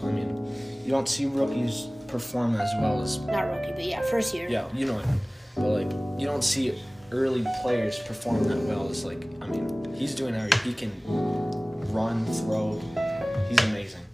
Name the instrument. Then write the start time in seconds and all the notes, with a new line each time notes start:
grand piano
0.02 A2 G#3 B3 C#4
1.40 A3 C#4 D#4
2.60 F5
2.78 D2 D3 C4
2.83 F#4 F#5
3.28 E5
3.53 D5
3.98 C5
5.57 G2 D3 B3 F#4
7.46 F#5
7.68 D5
8.28 E2 D3
8.34 G#3 C4
8.40 G4
9.48 D3 G3 A#3 E4
11.05 A2 E3
11.10 G#3 B3
11.14 C#4 F#4
12.26 E3 F#3 A3 B3 E4
12.97 E5
13.21 C#5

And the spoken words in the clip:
I mean, you don't see rookies perform as well as Not rookie, but yeah, first year. yeah, you know what I mean. But like you don't see early players perform that well as like I mean, he's doing everything. He can run, throw. He's amazing.